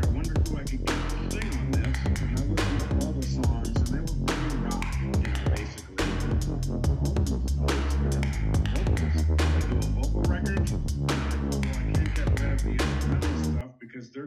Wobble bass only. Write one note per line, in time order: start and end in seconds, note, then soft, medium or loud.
0.03 0.65 F1 loud
0.67 1.50 F1 loud
1.52 2.14 C2 loud
2.16 2.78 G1 loud
2.80 3.42 C2 loud
3.44 4.06 F1 loud
4.07 4.91 F1 loud
4.93 5.55 C2 loud
5.99 6.40 F1 loud
6.41 6.82 F1 loud
6.84 7.28 C#2 loud
7.28 7.46 C2 loud
7.48 8.31 C#2 loud
8.33 8.95 G#1 loud
8.97 9.59 D#2 loud
9.61 10.23 G#1 loud
10.24 10.87 C#2 loud
10.88 11.72 C#2 loud
11.73 12.36 G#1 medium
12.37 12.78 G#1 loud
12.80 13.21 C#2 loud
13.22 13.61 D#2 loud